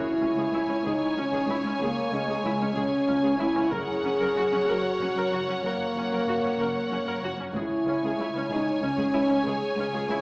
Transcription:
Already playing: E4 C#5 G#5, impact
0.21 C#2 C#4
0.36 C#2 G#4
0.52 C#2 E4
0.68 C#2 C#4
0.83 C#2 G#4
0.87 D#4
1.15 C#2 C#4
1.32 C#2 G#4, taiko
1.48 C#2 E4
1.64 C#2 C#4
1.80 C#2 A#3 G#4
2.12 C#2 G#3 C#4
2.28 C#2 G#4
2.44 C#2 E4
2.60 C#2 C#4
2.74 C#2 C#4 G#4
3.07 C#2 C#4
3.23 C#2 G#4
3.38 C#2 E4
3.56 C#2 C#4
3.71 F#1 F#2 G#4 A#4 C#5 F#5, taiko
4.03 F#1 F#2 C#4
4.20 F#2 A#4
4.35 F#1 F#2 F#4
4.52 F#2 C#4
4.65 F#1 F#2 F#4 A#4
5.00 F#1 F#2 C#4
5.15 F#2 A#4
5.31 F#1 F#2 F#4
5.47 F#2 C#4
5.62 F#1 F#2 A#3 A#4
5.95 F#1 F#2 C#4
6.10 F#2 A#4
6.26 F#1 F#2 F#4
6.42 F#2 C#4
6.58 F#1 F#2 A#4
6.89 F#1 F#2 C#4
7.06 F#2 A#4
7.23 F#1 F#2 F#4
7.37 F#2 C#4
7.53 C#2 E4 G#4 C#5 G#5, taiko
7.85 C#2 C#4
8.02 C#2 G#4
8.18 C#2 E4
8.34 C#2 C#4
8.50 C#2 D#4 G#4
8.82 C#2 C#4
8.97 C#2 G#4, taiko
9.13 C#2 E4
9.29 C#2 C#4
9.44 C#2 G#4
9.77 C#2 C#4
9.93 C#2 G#4
10.08 C#2 E4

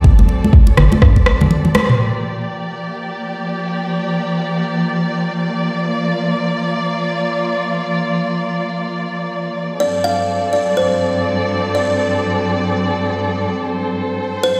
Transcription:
Already playing: F#3 C4 A4 D5
0.04 G1, kick, muted conga
0.19 G1, high conga
0.29 muted conga
0.44 high conga
0.53 kick
0.67 muted conga
0.77 G1, cross-stick, low conga
0.92 muted conga, high conga
1.02 G2, kick, cross-stick
1.16 kick, muted conga
1.26 cross-stick, high tom
1.41 high conga, low conga
1.51 mid tom, muted conga
1.65 mid tom, high conga
1.75 cross-stick, muted conga, high conga
1.89 mid tom
1.99 F3 A#3 G4 D5
5.90 F4
9.80 G2 F#3 C4 A4 D5
10.04 F5
10.53 D5
10.77 C5
11.75 D5
13.70 C5
14.43 C5

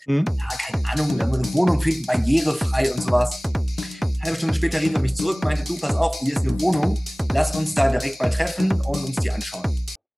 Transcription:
0.26 kick, tambourine
0.40 closed hi-hat
0.50 open hi-hat, tambourine
0.63 closed hi-hat, tambourine
0.74 kick, tambourine
0.87 closed hi-hat
0.97 open hi-hat, tambourine
1.09 closed hi-hat, tambourine, high conga
1.20 kick, tambourine
1.33 closed hi-hat
1.43 open hi-hat, tambourine, high conga
1.57 closed hi-hat, tambourine
1.67 kick, tambourine
1.80 closed hi-hat, tambourine
1.91 open hi-hat, tambourine
2.04 closed hi-hat, tambourine
2.14 kick, tambourine
2.27 closed hi-hat
2.37 open hi-hat, tambourine
2.50 closed hi-hat, tambourine
2.61 kick, tambourine
2.74 closed hi-hat
2.84 open hi-hat, tambourine
2.98 closed hi-hat, tambourine, high conga
3.08 kick, tambourine
3.21 closed hi-hat
3.31 open hi-hat, tambourine
3.44 kick, closed hi-hat, tambourine
3.55 kick, tambourine
3.68 closed hi-hat, tambourine
3.78 open hi-hat, tambourine, high conga
3.90 closed hi-hat, tambourine
4.02 kick, tambourine
4.15 closed hi-hat
4.25 open hi-hat, tambourine
4.38 closed hi-hat, tambourine
4.49 kick, tambourine
4.62 closed hi-hat
4.72 open hi-hat, tambourine
4.85 closed hi-hat, tambourine, high conga
4.95 kick, tambourine
5.09 closed hi-hat
5.19 open hi-hat, tambourine, high conga
5.31 closed hi-hat, tambourine
5.42 kick, tambourine
5.55 closed hi-hat, tambourine
5.66 open hi-hat, tambourine
5.79 closed hi-hat, tambourine
5.89 kick, tambourine
6.02 closed hi-hat
6.13 open hi-hat, tambourine
6.26 closed hi-hat, tambourine
6.36 kick, tambourine
6.49 closed hi-hat, high conga
6.59 open hi-hat, tambourine
6.73 closed hi-hat, tambourine, high conga
6.83 kick, tambourine
6.96 closed hi-hat, tambourine
7.06 open hi-hat, tambourine
7.19 kick, closed hi-hat, tambourine
7.30 kick, tambourine
7.43 closed hi-hat, tambourine
7.53 open hi-hat, tambourine, high conga
7.66 closed hi-hat, tambourine
7.77 kick, tambourine
7.90 closed hi-hat
8.00 open hi-hat, tambourine
8.13 closed hi-hat, tambourine
8.24 kick, tambourine
8.37 closed hi-hat
8.47 open hi-hat, tambourine
8.59 closed hi-hat, tambourine, high conga
8.70 kick, tambourine
8.83 closed hi-hat
8.93 open hi-hat, tambourine, high conga
9.07 closed hi-hat, tambourine
9.17 kick, tambourine
9.30 closed hi-hat, tambourine
9.41 open hi-hat, tambourine
9.53 closed hi-hat, tambourine
9.64 kick, tambourine
9.77 closed hi-hat
9.88 open hi-hat, tambourine

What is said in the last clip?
Und, mhm. Ja, keine Ahnung, da muss eine Wohnung finden, barrierefrei und sowas halbe Stunde später rief er mich zurück, meinte, du, pass auf, hier ist eine Wohnung, lass uns da direkt mal treffen und uns die anschauen.